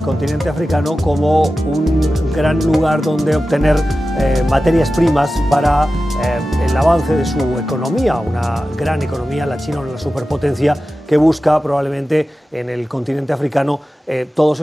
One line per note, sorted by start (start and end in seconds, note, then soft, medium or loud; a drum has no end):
0.00 0.29 F2 loud
0.00 0.11 A3 medium
0.00 1.54 A3 medium
0.00 1.59 A3 medium
0.00 1.59 D4 medium
0.00 6.19 F4 medium
0.00 1.58 G4 loud
0.00 1.55 A4 medium
0.11 darbuka dum medium
0.11 low conga medium
0.27 0.38 D#2 loud
0.27 open hi-hat soft
0.27 darbuka dum medium
0.27 shaker medium
0.40 kick loud
0.40 snare medium
0.40 open hi-hat medium
0.40 shaker medium
0.56 low conga medium
0.56 shaker soft
0.69 0.82 F2 medium
0.69 0.97 D4 medium
0.69 open hi-hat soft
0.86 open hi-hat soft
0.86 shaker medium
0.98 1.52 F2 medium
0.98 1.13 G4 medium
0.98 kick loud
0.98 open hi-hat medium
0.98 low conga medium
0.98 shaker medium
1.14 1.56 G3 medium
1.14 darbuka ka soft
1.14 shaker soft
1.28 darbuka ka soft
1.44 open hi-hat soft
1.44 low conga medium
1.44 shaker medium
1.56 3.88 D#3 medium
1.56 1.72 G3 medium
1.56 1.98 A#3 medium
1.56 1.98 D#4 medium
1.56 1.99 G4 loud
1.56 3.88 D5 medium
1.56 kick loud
1.56 open hi-hat medium
1.56 shaker medium
1.73 darbuka ka medium
1.73 shaker soft
1.86 2.62 C2 loud
1.86 2.14 D4 medium
1.86 open hi-hat soft
1.86 low conga medium
2.02 3.87 D#3 medium
2.02 3.88 A4 medium
2.02 open hi-hat soft
2.02 shaker medium
2.15 2.43 G4 medium
2.15 kick loud
2.15 open hi-hat medium
2.15 shaker medium
2.32 low conga medium
2.32 shaker soft
2.45 2.88 A3 medium
2.45 darbuka dum medium
2.60 2.71 A#1 loud
2.60 open hi-hat soft
2.60 darbuka dum medium
2.60 shaker medium
2.73 kick loud
2.73 snare medium
2.73 open hi-hat soft
2.73 low conga medium
2.73 shaker medium
2.89 3.01 A3 medium
2.89 darbuka ka medium
2.89 shaker soft
3.02 3.17 G3 loud
3.02 open hi-hat soft
3.02 darbuka tek medium
3.19 3.31 G3 medium
3.19 open hi-hat soft
3.19 darbuka ka soft
3.19 low conga medium
3.19 shaker medium
3.32 3.41 A#3 loud
3.32 3.45 F5 medium
3.32 kick loud
3.32 open hi-hat medium
3.32 shaker medium
3.48 3.60 F3 medium
3.48 darbuka tek medium
3.48 shaker soft
3.61 4.15 G1 loud
3.61 4.49 G5 loud
3.61 low conga medium
3.77 3.89 D4 medium
3.77 open hi-hat soft
3.77 darbuka ka medium
3.77 darbuka tek soft
3.77 shaker medium
3.89 6.20 A#2 medium
3.89 4.31 G3 loud
3.89 3.99 G3 medium
3.89 6.21 A3 medium
3.89 4.31 C4 medium
3.89 4.32 F4 loud
3.89 kick loud
3.89 open hi-hat medium
3.89 shaker medium
4.06 darbuka ka medium
4.06 shaker soft
4.19 4.95 G1 loud
4.19 open hi-hat soft
4.19 low conga medium
4.33 4.63 D3 medium
4.33 6.19 G3 medium
4.33 6.20 C4 medium
4.33 6.21 G4 medium
4.33 open hi-hat soft
4.33 darbuka tek medium
4.33 shaker medium
4.48 5.05 A5 loud
4.48 kick loud
4.48 open hi-hat medium
4.48 shaker medium
4.64 4.77 A#3 medium
4.64 low conga medium
4.64 shaker soft
4.77 darbuka dum medium
4.93 5.04 F1 loud
4.93 open hi-hat soft
4.93 darbuka dum medium
4.93 shaker medium
5.06 5.66 A#5 loud
5.06 kick loud
5.06 snare medium
5.06 open hi-hat soft
5.06 low conga medium
5.06 shaker medium
5.24 shaker soft
5.36 5.48 G1 medium
5.36 5.64 D4 medium
5.36 open hi-hat soft
5.52 open hi-hat soft
5.52 low conga medium
5.52 shaker medium
5.64 6.19 G1 medium
5.64 5.79 G4 medium
5.64 6.22 C6 loud
5.64 kick loud
5.64 open hi-hat medium
5.64 shaker medium
5.81 6.22 G3 medium
5.81 darbuka ka soft
5.81 shaker soft
5.94 darbuka ka soft
5.94 low conga medium
6.10 open hi-hat soft
6.10 shaker medium
6.22 8.54 D3 medium
6.22 6.38 F#3 medium
6.22 6.64 A3 loud
6.22 8.54 C4 medium
6.22 6.64 D4 medium
6.22 8.54 F#4 medium
6.22 6.65 F#4 loud
6.22 7.06 A5 loud
6.22 kick loud
6.22 open hi-hat medium
6.22 shaker medium
6.38 darbuka ka medium
6.38 low conga medium
6.38 shaker soft
6.52 7.28 D2 loud
6.52 6.80 D4 medium
6.52 open hi-hat soft
6.66 8.52 A3 medium
6.66 8.53 D4 medium
6.66 open hi-hat soft
6.66 shaker medium
6.70 8.54 A4 loud
6.81 7.09 F#4 medium
6.81 kick medium
6.81 open hi-hat medium
6.81 low conga medium
6.81 shaker medium
6.98 shaker soft
7.10 7.54 A3 medium
7.10 7.64 F#5 medium
7.10 darbuka dum medium
7.26 7.37 C2 loud
7.26 open hi-hat soft
7.26 low conga medium
7.26 shaker medium
7.39 kick loud
7.39 snare medium
7.39 open hi-hat medium
7.39 shaker medium
7.55 8.12 A3 medium
7.55 darbuka ka medium
7.55 shaker soft
7.68 open hi-hat soft
7.68 darbuka tek medium
7.68 low conga medium
7.84 open hi-hat soft
7.84 darbuka ka medium
7.84 shaker medium
7.98 kick loud
7.98 open hi-hat medium
7.98 shaker medium
8.13 8.21 F#3 loud
8.13 darbuka tek medium
8.13 low conga medium
8.13 shaker soft
8.27 8.81 F2 loud
8.42 8.55 F#3 medium
8.42 open hi-hat soft
8.42 darbuka ka medium
8.42 darbuka tek soft
8.42 shaker medium
8.55 8.65 G3 medium
8.55 8.97 A3 loud
8.55 10.87 A3 medium
8.55 8.97 D4 medium
8.55 13.18 F4 medium
8.55 8.98 G4 loud
8.55 9.16 A4 loud
8.55 kick loud
8.55 open hi-hat medium
8.55 low conga medium
8.55 shaker medium
8.72 darbuka ka medium
8.72 shaker soft
8.85 9.60 F2 loud
8.85 open hi-hat soft
8.99 9.28 D3 loud
8.99 10.86 D3 medium
8.99 10.85 A3 medium
8.99 10.87 A4 loud
8.99 open hi-hat soft
8.99 darbuka tek medium
8.99 low conga medium
8.99 shaker medium
9.14 9.73 F5 loud
9.14 kick medium
9.14 open hi-hat medium
9.14 shaker soft
9.29 9.42 A3 medium
9.29 shaker soft
9.42 darbuka dum medium
9.42 low conga medium
9.59 9.70 D#2 loud
9.59 open hi-hat soft
9.59 darbuka dum medium
9.59 shaker medium
9.72 10.82 D#5 loud
9.72 kick loud
9.72 snare medium
9.72 open hi-hat medium
9.72 shaker medium
9.88 low conga medium
9.88 shaker soft
10.01 10.14 F2 medium
10.01 10.29 D4 medium
10.01 open hi-hat soft
10.17 open hi-hat soft
10.17 shaker medium
10.30 10.85 F2 medium
10.30 10.45 G4 medium
10.30 kick loud
10.30 open hi-hat medium
10.30 low conga medium
10.30 shaker medium
10.46 10.88 G3 medium
10.46 darbuka ka medium
10.46 shaker soft
10.60 darbuka ka soft
10.75 open hi-hat soft
10.75 low conga medium
10.75 shaker medium
10.82 10.91 D#5 medium
10.88 13.20 D#3 medium
10.88 11.04 G3 medium
10.88 11.30 A#3 loud
10.88 11.30 D#4 medium
10.88 11.31 G4 loud
10.88 12.64 D5 loud
10.88 13.20 D5 medium
10.88 kick loud
10.88 open hi-hat medium
10.88 shaker medium
11.05 darbuka ka medium
11.05 shaker soft
11.18 11.94 C2 loud
11.18 11.46 D4 medium
11.18 open hi-hat soft
11.18 low conga medium
11.34 13.19 D#3 medium
11.34 13.20 A4 loud
11.34 open hi-hat soft
11.34 darbuka tek medium
11.34 darbuka dum medium
11.34 shaker medium
11.47 11.75 G4 medium
11.47 kick loud
11.47 open hi-hat medium
11.47 shaker medium
11.63 low conga medium
11.63 shaker soft
11.76 12.20 A3 medium
11.76 open hi-hat soft
11.76 darbuka dum medium
11.92 12.07 A#1 loud
11.92 open hi-hat soft
11.92 darbuka dum medium
11.92 shaker medium
12.05 12.59 G1 loud
12.05 kick loud
12.05 snare medium
12.05 open hi-hat medium
12.05 low conga medium
12.05 shaker medium
12.21 12.78 A3 medium
12.21 darbuka ka medium
12.21 shaker soft
12.34 open hi-hat soft
12.34 darbuka tek medium
12.50 open hi-hat soft
12.50 darbuka ka medium
12.50 low conga medium
12.50 shaker medium
12.63 13.10 D#2 medium
12.63 kick loud
12.63 open hi-hat medium
12.63 shaker medium
12.79 12.87 F3 loud
12.79 darbuka tek medium
12.79 shaker soft
12.92 low conga medium
13.08 13.19 F2 medium
13.08 13.21 G3 medium
13.08 open hi-hat soft
13.08 darbuka ka medium
13.08 darbuka tek soft
13.08 shaker medium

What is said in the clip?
continente africano como un gran lugar donde obtener eh, materias primas para eh, el avance de su economía, una gran economía, la China, una superpotencia que busca probablemente en el continente africano todos